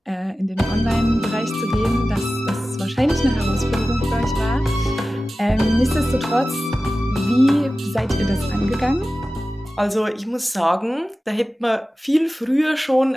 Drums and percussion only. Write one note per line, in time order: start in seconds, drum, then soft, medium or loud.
0.59 cajon bass loud
0.59 sleigh bells soft
0.80 cajon slap soft
0.91 cajon bass medium
0.91 sleigh bells medium
1.23 cajon slap loud
1.23 cajon slap medium
1.23 sleigh bells medium
1.53 cajon slap soft
1.53 sleigh bells medium
1.73 cajon bass medium
1.85 cajon bass loud
1.85 sleigh bells medium
2.16 cajon bass loud
2.16 sleigh bells medium
2.36 cajon slap soft
2.48 cajon slap loud
2.48 cajon slap medium
2.48 sleigh bells soft
2.79 sleigh bells medium
2.98 cajon bass medium
3.09 sleigh bells soft
3.41 cajon slap soft
3.41 sleigh bells medium
3.73 cajon slap loud
3.73 cajon slap medium
3.73 sleigh bells medium
4.03 cajon slap soft
4.03 sleigh bells medium
4.23 cajon bass loud
4.34 cajon slap medium
4.34 sleigh bells medium
4.66 cajon bass loud
4.66 sleigh bells medium
4.86 cajon slap soft
4.98 cajon slap loud
4.98 cajon slap medium
4.98 sleigh bells medium
5.29 sleigh bells medium
5.59 cajon bass loud
5.59 sleigh bells soft
5.80 cajon slap soft
5.91 cajon bass medium
5.91 sleigh bells medium
6.23 cajon slap loud
6.23 cajon slap medium
6.23 sleigh bells soft
6.53 cajon slap soft
6.53 sleigh bells medium
6.73 cajon bass loud
6.85 cajon bass loud
6.85 sleigh bells medium
7.16 cajon bass loud
7.16 sleigh bells medium
7.36 cajon slap soft
7.47 cajon slap loud
7.47 cajon slap medium
7.47 sleigh bells soft
7.78 sleigh bells medium
7.97 cajon bass medium
8.09 cajon slap medium
8.09 sleigh bells soft
8.30 cajon slap soft
8.41 cajon slap soft
8.41 sleigh bells medium
8.72 cajon slap loud
8.72 cajon slap medium
8.72 sleigh bells medium
9.03 cajon slap soft
9.03 sleigh bells medium
9.23 cajon bass medium
9.34 cajon slap medium
9.34 sleigh bells medium
9.65 cajon slap soft
9.65 sleigh bells medium
9.86 cajon slap soft
9.97 cajon slap loud
9.97 cajon slap medium
9.97 sleigh bells soft
10.27 cajon slap soft
10.27 sleigh bells medium
10.29 cajon slap soft